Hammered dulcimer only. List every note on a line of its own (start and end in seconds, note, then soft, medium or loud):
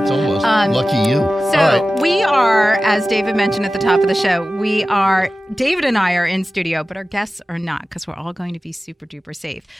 0.05 0.14 G4 soft
0.15 0.24 G4 soft
0.25 0.35 G4 soft
0.35 0.44 G4 soft
0.45 0.55 G4 medium
0.55 0.65 G4 soft
0.65 0.75 G4 soft
0.76 0.86 G4 soft
0.86 0.97 G4 medium
0.98 1.08 G4 soft
1.09 1.19 G4 soft
1.19 1.29 G4 soft
1.30 1.40 G4 soft
1.40 1.49 G4 soft
1.49 1.60 G4 soft
1.61 1.69 G4 soft
1.70 1.80 G4 soft
1.80 1.88 G4 soft
1.89 2.00 G4 soft
2.01 2.09 G4 soft
2.10 2.19 G4 medium
2.19 2.31 G4 soft
2.31 2.42 G4 medium
2.42 2.53 G4 soft
2.53 2.63 G4 soft
2.63 2.73 G4 soft
2.74 2.82 G4 soft
2.83 2.95 G4 soft
2.95 3.05 G4 soft
3.05 3.15 G4 soft
3.16 3.25 G4 soft
3.25 3.35 G4 soft
3.35 3.43 G4 soft
3.43 3.54 G4 soft
3.54 3.65 G4 medium
3.65 3.74 G4 soft
3.75 3.86 G4 soft
3.86 3.96 G4 soft
3.96 4.07 G4 medium
4.07 4.18 G4 soft
4.19 7.33 G4 medium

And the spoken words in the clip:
it's almost Um, lucky you. So All right. we are, as David mentioned at the top of the show, we are David and I are in studio, but our guests are not because we're all going to be super duper safe.